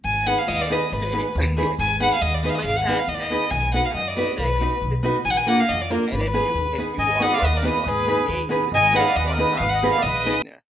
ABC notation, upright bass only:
X:1
M:2/4
L:1/8
Q:"Swing 16ths" 1/4=138
K:none
V:1 name="Upright bass" clef=bass
_A,,,2 _E,,2 | _A,,,2 _E,,2 | _A,,,2 _E,,2 | _A,,,2 _E,,2 |
B,,,2 ^F,,2 | B,,,2 B,,,2 | _B,,,2 F,,2 | _A,,,2 _E,,2 |
_A,,,2 _E,,2 | _A,,,2 _E,,2 | _A,,,2 _E,,2 | _A,,,2 _B,,,2 |]